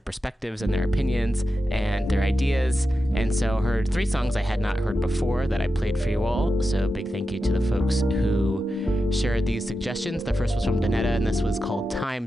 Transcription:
0.60 2.02 G3 medium
0.60 2.03 A#3 medium
0.65 2.04 G1 medium
0.65 2.04 D4 medium
0.65 2.05 F4 medium
0.69 2.06 A4 medium
1.57 1.70 C5 soft
1.71 1.91 D5 medium
1.93 2.26 F5 medium
2.05 3.11 C2 medium
2.05 3.09 G3 medium
2.05 3.13 C4 medium
2.05 3.13 D4 medium
2.05 3.14 D#4 medium
2.05 2.15 A4 medium
2.16 3.18 A#4 medium
3.10 4.87 G3 medium
3.10 4.88 A#3 medium
3.10 4.89 D4 medium
3.16 4.89 G1 medium
3.16 4.20 F4 medium
3.16 4.21 A4 medium
4.21 4.55 D5 medium
4.57 4.77 A#4 medium
4.78 4.94 F4 medium
4.89 6.30 G3 medium
4.89 6.31 C4 medium
4.93 6.32 F1 medium
4.93 6.32 D#4 medium
4.93 6.34 F4 medium
4.97 5.64 A4 medium
5.65 5.85 A4 soft
5.86 5.99 C5 medium
6.00 6.20 D5 medium
6.22 6.55 C5 medium
6.34 6.87 G1 medium
6.34 7.29 G3 medium
6.34 7.30 A#3 medium
6.34 7.30 D4 medium
6.34 7.31 F4 medium
6.38 6.44 G#4 medium
6.45 7.34 A4 medium
6.95 muted fingered electric bass stroke soft
7.31 muted fingered electric bass stroke soft
7.41 7.75 A#1 medium
7.41 7.75 G3 medium
7.41 7.78 A#3 medium
7.41 7.77 D4 medium
7.41 7.79 F4 medium
7.45 7.79 A4 medium
7.76 8.11 C2 medium
7.76 7.95 G3 medium
7.76 7.96 C4 medium
7.76 7.96 D4 medium
7.76 7.97 D#4 medium
7.81 7.98 A#4 medium
7.98 8.82 G3 medium
7.98 8.85 C4 medium
7.98 8.84 D4 medium
7.98 8.86 D#4 medium
8.02 8.86 A#4 medium
8.16 8.47 A#1 medium
8.84 9.50 G1 medium
8.84 10.09 G3 medium
8.84 10.09 A#3 medium
8.84 10.10 D4 medium
8.84 10.10 F4 medium
8.88 9.58 A4 medium
9.81 muted fingered electric bass stroke soft
9.93 10.13 A#4 soft
10.15 10.28 C5 medium
10.15 muted fingered electric bass stroke soft
10.29 10.61 G1 medium
10.29 10.49 D5 medium
10.50 10.84 F5 medium
10.63 10.97 F1 loud
10.63 10.81 G3 medium
10.63 10.82 C4 medium
10.63 10.82 D#4 medium
10.63 10.83 F4 medium
10.63 10.83 A4 medium
10.84 11.91 G3 medium
10.84 11.91 C4 medium
10.84 11.92 D#4 medium
10.84 11.92 F4 medium
10.88 10.92 F#4 medium
10.94 11.96 G4 medium
11.02 11.51 F1 medium
11.35 11.68 F5 medium
11.71 11.91 D5 medium
11.71 12.04 A5 medium
11.93 12.04 C5 medium

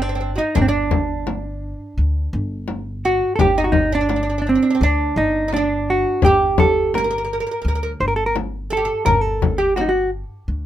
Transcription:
0.00 0.37 G1 medium
0.00 0.08 C4 medium
0.00 0.38 D4 medium
0.09 0.14 C4 soft
0.15 0.19 C4 soft
0.21 0.30 C4 soft
0.36 0.55 D#4 medium
0.36 0.57 D#4 medium
0.36 0.39 F#4 soft
0.55 1.73 G1 medium
0.55 0.61 D4 medium
0.55 0.67 D4 medium
0.55 frame drum medium
0.62 0.68 C4 medium
0.68 2.64 D4 medium
0.91 frame drum medium
1.27 frame drum medium
1.98 2.27 D2 medium
2.33 3.20 G1 medium
2.68 frame drum medium
3.05 3.39 F#4 medium
3.05 3.35 F#4 medium
3.36 3.57 G4 medium
3.36 3.40 A4 medium
3.36 frame drum medium
3.40 4.56 G1 medium
3.40 3.59 G4 medium
3.58 3.92 D#4 medium
3.58 3.64 D#4 medium
3.64 3.71 F#4 medium
3.72 3.92 D#4 medium
3.72 frame drum medium
3.92 4.00 D4 medium
3.92 4.40 D4 medium
4.01 4.08 D4 soft
4.09 4.15 D4 soft
4.09 frame drum medium
4.16 4.22 D4 soft
4.23 4.28 D4 soft
4.30 4.37 D4 soft
4.38 4.46 D4 soft
4.38 4.47 D4 medium
4.47 4.81 C4 medium
4.47 4.54 D4 soft
4.55 4.61 D4 soft
4.63 4.69 D4 soft
4.70 4.74 D4 medium
4.75 4.82 C4 medium
4.81 5.10 D2 medium
4.81 5.48 D4 medium
4.81 5.16 D4 medium
5.16 6.04 G1 medium
5.16 5.53 D#4 medium
5.48 5.54 D#4 medium
5.53 5.90 D4 medium
5.53 6.25 D4 medium
5.53 frame drum medium
5.90 6.24 F#4 medium
6.22 7.39 G1 medium
6.22 6.59 G4 loud
6.22 6.97 G4 medium
6.22 frame drum medium
6.58 6.95 A4 medium
6.58 frame drum medium
6.94 7.96 A#4 medium
6.94 7.03 A#4 medium
6.94 frame drum medium
7.04 7.09 A#4 soft
7.11 7.17 A#4 medium
7.18 7.23 A#4 soft
7.25 7.31 A#4 soft
7.33 7.39 A#4 soft
7.40 7.45 A#4 medium
7.47 7.50 A#4 soft
7.51 7.60 A#4 soft
7.62 7.94 D2 medium
7.62 7.67 A#4 soft
7.68 7.74 A#4 medium
7.75 7.82 A#4 soft
7.83 7.91 A#4 medium
8.00 8.87 G1 medium
8.00 8.07 C5 medium
8.08 8.16 A#4 medium
8.16 8.26 A4 medium
8.26 8.35 A#4 medium
8.36 frame drum medium
8.70 8.77 A4 medium
8.70 9.05 A4 medium
8.77 8.84 G4 medium
8.85 9.05 A4 medium
9.06 10.22 G1 medium
9.06 9.21 A#4 medium
9.06 9.58 A#4 medium
9.06 frame drum medium
9.21 9.59 A4 medium
9.42 frame drum medium
9.58 9.77 G4 medium
9.58 9.76 G4 medium
9.76 9.83 F#4 medium
9.76 10.10 F#4 medium
9.76 frame drum medium
9.81 9.90 D#4 medium
9.89 10.10 F#4 medium
10.48 10.65 D2 medium

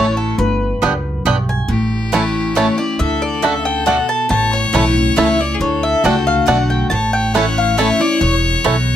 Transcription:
0.00 0.32 A1 medium
0.00 0.36 E3 medium
0.00 0.37 A3 medium
0.00 0.37 C#4 medium
0.00 0.37 E4 medium
0.00 0.17 C#5 loud
0.17 0.38 A4 medium
0.38 0.71 G1 medium
0.38 0.82 G2 medium
0.38 1.22 B4 medium
0.82 1.19 C#2 medium
0.82 1.24 F#2 medium
0.82 0.91 B3 medium
0.82 0.92 B3 medium
0.82 0.92 D4 medium
0.82 0.92 G4 medium
0.82 0.93 G4 medium
0.82 0.92 D5 medium
0.82 0.92 G5 medium
1.25 1.62 B1 medium
1.25 1.67 G2 medium
1.25 1.35 B3 medium
1.25 1.36 B3 medium
1.25 1.36 D4 medium
1.25 1.35 G4 loud
1.25 1.36 G4 medium
1.25 1.35 D5 medium
1.25 1.35 G5 loud
1.49 1.69 G#5 medium
1.68 2.68 A1 medium
1.68 2.52 A2 medium
1.68 2.96 G4 medium
2.12 2.54 E3 medium
2.12 2.22 A3 medium
2.12 2.23 A3 medium
2.12 2.54 A3 loud
2.12 2.23 C#4 medium
2.12 2.55 C#4 loud
2.12 2.22 E4 medium
2.12 2.23 E4 medium
2.12 2.55 E4 medium
2.12 2.22 C#5 medium
2.12 2.22 A5 loud
2.55 2.77 E3 medium
2.55 2.66 A3 medium
2.55 2.78 A3 medium
2.55 2.67 A3 medium
2.55 2.78 C#4 medium
2.55 2.67 C#4 medium
2.55 2.66 E4 medium
2.55 2.76 E4 medium
2.55 2.67 E4 medium
2.55 2.77 C#5 medium
2.55 2.66 C#5 medium
2.55 2.66 A5 loud
2.78 2.99 C#4 soft
2.78 2.98 E4 medium
2.78 2.99 D5 medium
2.99 3.99 D2 medium
2.99 3.82 D3 medium
2.99 4.27 A4 loud
2.99 3.21 E5 medium
3.22 3.43 D5 medium
3.42 3.84 C#3 medium
3.42 3.52 A3 medium
3.42 3.53 A3 medium
3.42 3.54 D4 medium
3.42 3.52 F#4 medium
3.42 3.54 F#4 medium
3.42 3.53 D5 medium
3.42 3.65 E5 medium
3.42 3.53 A5 medium
3.65 3.86 G5 medium
3.86 4.28 B2 medium
3.86 3.96 A3 medium
3.86 3.97 A3 medium
3.86 3.97 D4 medium
3.86 3.96 F#4 medium
3.86 3.97 F#4 medium
3.86 3.96 D5 loud
3.86 4.08 F#5 medium
3.86 3.97 A5 loud
4.09 4.29 A5 loud
4.29 4.63 A1 medium
4.29 5.12 A2 medium
4.29 5.56 C#5 loud
4.29 4.52 A5 loud
4.53 4.66 C#5 loud
4.73 5.10 B1 medium
4.73 4.95 E3 medium
4.73 4.95 A3 medium
4.73 4.83 A3 medium
4.73 4.84 A3 medium
4.73 4.95 C#4 medium
4.73 4.84 C#4 medium
4.73 4.83 E4 medium
4.73 4.94 E4 medium
4.73 4.84 E4 medium
4.73 4.83 C#5 medium
4.73 4.83 A5 medium
4.96 5.16 C#4 soft
4.96 5.16 E4 medium
5.16 5.54 C#2 medium
5.16 5.38 E3 medium
5.16 5.26 A3 medium
5.16 5.38 A3 medium
5.16 5.28 A3 medium
5.16 5.39 C#4 medium
5.16 5.28 C#4 medium
5.16 5.26 E4 medium
5.16 5.38 E4 medium
5.16 5.28 E4 medium
5.16 5.27 C#5 loud
5.16 5.39 E5 medium
5.16 5.27 A5 loud
5.40 5.61 C#4 soft
5.40 5.61 D5 medium
5.54 5.62 G#4 medium
5.59 5.93 D2 medium
5.59 6.43 D3 medium
5.59 6.70 A4 medium
5.59 5.83 C#5 medium
5.83 6.04 E5 medium
6.04 6.41 C#2 medium
6.04 6.13 A3 medium
6.04 6.45 A3 medium
6.04 6.15 A3 medium
6.04 6.46 D4 medium
6.04 6.15 D4 medium
6.04 6.13 F#4 medium
6.04 6.46 F#4 loud
6.04 6.15 F#4 medium
6.04 6.14 D5 medium
6.04 6.26 G5 medium
6.04 6.14 A5 medium
6.27 6.47 F5 medium
6.46 6.85 B1 medium
6.46 6.88 D3 medium
6.46 6.88 A3 medium
6.46 6.57 A3 medium
6.46 6.58 A3 medium
6.46 6.89 D4 medium
6.46 6.58 D4 medium
6.46 6.57 F#4 medium
6.46 6.89 F#4 medium
6.46 6.58 F#4 medium
6.46 6.57 D5 loud
6.46 6.69 F#5 medium
6.46 6.57 A5 loud
6.70 6.89 G5 medium
6.90 7.90 A1 medium
6.90 7.74 A2 medium
6.90 8.95 C#5 loud
6.90 7.12 A5 loud
7.13 7.34 G5 medium
7.34 7.76 E3 medium
7.34 7.44 A3 medium
7.34 7.45 A3 medium
7.34 7.77 A3 medium
7.34 7.45 C#4 medium
7.34 7.77 C#4 medium
7.34 7.44 E4 medium
7.34 7.45 E4 medium
7.34 7.77 E4 medium
7.34 7.44 C#5 medium
7.34 7.56 F#5 medium
7.34 7.44 A5 loud
7.58 7.78 F5 medium
7.78 7.99 E3 medium
7.78 7.87 A3 medium
7.78 7.88 A3 medium
7.78 8.00 A3 medium
7.78 7.88 C#4 medium
7.78 8.00 C#4 medium
7.78 7.87 E4 medium
7.78 7.88 E4 medium
7.78 7.98 E4 loud
7.78 7.87 C#5 medium
7.78 8.00 E5 medium
7.78 7.87 A5 loud
8.00 8.21 C#4 medium
8.00 8.20 E4 medium
8.00 8.20 D5 medium
8.21 8.54 E1 medium
8.21 8.95 E2 medium
8.21 8.34 C#5 medium
8.64 8.95 B1 medium
8.64 8.95 B2 medium
8.64 8.74 A3 medium
8.64 8.75 A3 medium
8.64 8.75 C#4 medium
8.64 8.74 E4 medium
8.64 8.75 E4 medium
8.64 8.74 C#5 medium
8.64 8.74 A5 medium

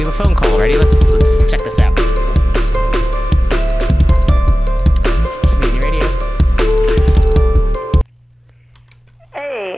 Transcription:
0.00 0.23 D1 medium
0.00 1.59 C5 loud
0.05 1.20 D5 medium
0.05 closed hi-hat loud
0.25 0.80 D1 loud
0.25 kick loud
0.25 closed hi-hat medium
0.44 1.01 A4 medium
0.44 snare loud
0.44 closed hi-hat medium
0.62 closed hi-hat medium
0.73 snare medium
0.82 0.92 D1 loud
0.82 3.18 G4 medium
0.82 kick loud
0.82 closed hi-hat medium
0.92 1.01 D1 loud
0.92 kick medium
1.01 1.20 D1 loud
1.01 3.21 A4 medium
1.01 kick medium
1.01 closed hi-hat soft
1.01 open hi-hat medium
1.07 closed hi-hat medium
1.12 closed hi-hat medium
1.16 closed hi-hat medium
1.21 1.39 D1 loud
1.21 1.97 D5 loud
1.21 kick loud
1.21 closed hi-hat medium
1.40 1.58 D1 loud
1.40 closed hi-hat medium
1.59 2.16 C5 medium
1.59 closed hi-hat medium
1.78 2.34 D1 loud
1.78 kick medium
1.78 closed hi-hat medium
1.97 2.35 D5 medium
1.97 snare loud
1.97 closed hi-hat medium
2.16 2.74 C5 medium
2.16 closed hi-hat medium
2.36 3.28 D1 loud
2.36 3.12 D5 medium
2.36 kick loud
2.36 closed hi-hat medium
2.55 snare loud
2.55 closed hi-hat medium
2.62 closed hi-hat medium
2.68 closed hi-hat medium
2.74 4.09 C5 loud
2.74 closed hi-hat medium
2.94 snare medium
2.94 closed hi-hat medium
3.13 4.28 D5 medium
3.13 closed hi-hat loud
3.32 3.88 D1 loud
3.32 kick loud
3.32 closed hi-hat medium
3.51 5.24 E5 loud
3.51 snare loud
3.51 closed hi-hat medium
3.70 closed hi-hat medium
3.81 snare medium
3.90 4.00 F1 loud
3.90 kick loud
3.90 closed hi-hat medium
4.00 4.09 D1 loud
4.00 kick medium
4.09 4.28 D1 loud
4.09 4.66 C5 medium
4.09 kick loud
4.09 closed hi-hat medium
4.09 open hi-hat medium
4.16 closed hi-hat medium
4.22 closed hi-hat medium
4.28 4.47 D1 loud
4.28 5.05 D5 loud
4.28 kick loud
4.28 closed hi-hat medium
4.48 4.79 D1 loud
4.48 closed hi-hat medium
4.67 5.24 C5 medium
4.67 closed hi-hat loud
4.77 4.86 F1 loud
4.86 5.17 D1 loud
4.86 kick medium
4.86 closed hi-hat medium
5.05 5.44 D5 medium
5.05 snare loud
5.05 closed hi-hat medium
5.15 5.24 A1 loud
5.24 5.82 C5 medium
5.24 closed hi-hat medium
5.44 5.94 D1 loud
5.44 6.20 D5 medium
5.44 kick loud
5.44 closed hi-hat medium
5.63 snare loud
5.63 closed hi-hat medium
5.69 closed hi-hat medium
5.76 closed hi-hat medium
5.82 7.74 C5 loud
5.82 closed hi-hat medium
5.92 6.18 F1 loud
6.01 snare medium
6.01 closed hi-hat medium
6.16 6.39 D1 loud
6.20 7.36 D5 medium
6.20 closed hi-hat loud
6.40 6.95 D1 loud
6.40 kick loud
6.40 closed hi-hat medium
6.59 7.17 A4 medium
6.59 snare loud
6.59 closed hi-hat medium
6.78 closed hi-hat medium
6.89 snare medium
6.98 7.07 D1 loud
6.98 8.01 G4 medium
6.98 kick loud
6.98 closed hi-hat medium
7.08 7.16 D1 loud
7.08 kick medium
7.17 7.35 D1 loud
7.17 8.01 A4 medium
7.17 kick loud
7.17 closed hi-hat medium
7.17 open hi-hat medium
7.22 closed hi-hat medium
7.27 closed hi-hat medium
7.32 closed hi-hat medium
7.36 7.55 D1 loud
7.36 8.01 D5 loud
7.36 kick loud
7.36 closed hi-hat medium
7.55 7.74 D1 loud
7.55 closed hi-hat medium
7.75 8.01 C5 medium
7.75 closed hi-hat loud
7.94 8.01 D1 loud
7.94 kick loud
7.94 closed hi-hat medium

